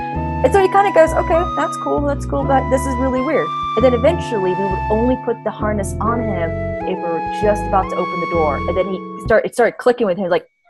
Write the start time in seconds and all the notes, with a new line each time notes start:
Already playing: C#3 B3 E4 F#4 B4 G#5
0.13 D#2 C#3 B3 E4 A5
0.17 D#5
0.60 B5
1.06 B1 C#3 B3 E4 C#5
1.34 D#6
1.97 B1
2.39 D3 C4 A#5
2.43 D2 F4 E5 B5
3.17 C6, muted fingered electric bass stroke
3.33 D6
3.63 muted fingered electric bass stroke
3.78 E2 D3 C4 F4 E5
4.06 D3 C4 F4 E5 A5
4.71 C2
5.59 E1 D3 C4 F4
5.63 E5
6.04 F#1 F#3 E4 G#4 A4 E5
6.80 F#3 E4 G#4 B4 G#5, muted fingered electric bass stroke
6.92 A5
6.97 G#5
7.26 muted fingered electric bass stroke
7.42 G#1 F#3 E4 G#4 B4
7.83 C6
7.88 C#6
8.33 E1 F#3 E4 G#4 A4
9.25 B1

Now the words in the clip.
and so he kind of goes okay that's cool that's cool but this is really weird. And then eventually we would only put the harness on him if we were just about to open the door. And then he start it started clicking with him like